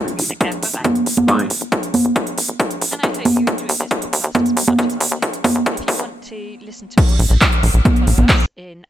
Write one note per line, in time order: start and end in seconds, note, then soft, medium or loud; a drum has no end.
0.08 closed hi-hat soft
0.19 0.26 A#1 medium
0.19 open hi-hat loud
0.30 0.37 A#1 medium
0.30 closed hi-hat soft
0.41 kick loud
0.41 closed hi-hat medium
0.52 closed hi-hat soft
0.63 0.70 A#1 medium
0.63 open hi-hat loud
0.74 0.81 A#1 medium
0.74 closed hi-hat soft
0.84 kick loud
0.84 closed hi-hat medium
0.84 high conga medium
0.95 closed hi-hat soft
1.06 1.13 A#1 medium
1.06 open hi-hat loud
1.17 1.24 A#1 medium
1.17 closed hi-hat soft
1.17 high conga medium
1.28 kick loud
1.28 closed hi-hat medium
1.39 closed hi-hat soft
1.50 1.57 A#1 medium
1.50 open hi-hat loud
1.61 1.68 A#1 medium
1.61 closed hi-hat soft
1.72 kick loud
1.72 closed hi-hat medium
1.83 closed hi-hat soft
1.94 2.01 A#1 medium
1.94 open hi-hat loud
1.94 high conga medium
2.05 2.12 A#1 medium
2.05 closed hi-hat soft
2.16 kick loud
2.16 closed hi-hat medium
2.27 closed hi-hat soft
2.38 2.45 A#1 medium
2.38 open hi-hat loud
2.49 2.56 A#1 medium
2.49 closed hi-hat soft
2.60 kick loud
2.60 closed hi-hat medium
2.71 closed hi-hat soft
2.81 2.88 A#1 medium
2.81 open hi-hat loud
2.92 2.99 A#1 medium
2.92 closed hi-hat soft
3.03 kick loud
3.03 closed hi-hat medium
3.14 closed hi-hat soft
3.25 3.32 A#1 loud
3.25 open hi-hat loud
3.25 high conga medium
3.36 3.43 A#1 medium
3.36 closed hi-hat soft
3.47 kick loud
3.47 closed hi-hat medium
3.58 closed hi-hat soft
3.69 3.76 D#2 medium
3.69 open hi-hat loud
3.80 3.87 D#2 medium
3.80 closed hi-hat soft
3.91 kick loud
3.91 closed hi-hat medium
4.02 closed hi-hat soft
4.13 4.20 D#2 medium
4.13 open hi-hat loud
4.24 4.31 D#2 medium
4.24 closed hi-hat soft
4.35 kick loud
4.35 closed hi-hat medium
4.35 high conga medium
4.46 closed hi-hat soft
4.57 4.64 D#2 medium
4.57 open hi-hat loud
4.68 4.75 D#2 medium
4.68 closed hi-hat soft
4.68 high conga medium
4.79 kick loud
4.79 closed hi-hat medium
4.90 closed hi-hat soft
5.00 5.07 D#2 medium
5.00 open hi-hat loud
5.11 5.18 D#2 medium
5.11 closed hi-hat soft
5.22 kick loud
5.22 closed hi-hat medium
5.33 closed hi-hat soft
5.44 5.51 D#2 medium
5.44 kick loud
5.44 open hi-hat loud
5.44 high conga medium
5.55 5.62 D#2 medium
5.66 kick loud
5.66 closed hi-hat medium
5.77 closed hi-hat soft
5.88 5.95 D#2 medium
5.88 kick medium
5.88 open hi-hat loud
5.99 6.06 D#2 medium
5.99 closed hi-hat soft
6.98 kick loud
6.98 closed hi-hat medium
6.98 crash loud
7.09 closed hi-hat soft
7.19 7.27 A#1 loud
7.19 open hi-hat loud
7.30 7.37 A#1 medium
7.30 closed hi-hat soft
7.41 kick loud
7.41 clap loud
7.41 closed hi-hat medium
7.52 closed hi-hat soft
7.63 7.70 A#1 loud
7.63 open hi-hat loud
7.74 7.81 A#1 medium
7.74 closed hi-hat soft
7.85 kick loud
7.85 closed hi-hat medium
7.85 high conga medium
7.96 closed hi-hat soft
8.07 8.14 A#1 medium
8.07 open hi-hat loud
8.18 8.25 A#1 medium
8.18 high conga medium
8.29 kick loud
8.29 clap loud
8.29 closed hi-hat medium
8.40 closed hi-hat soft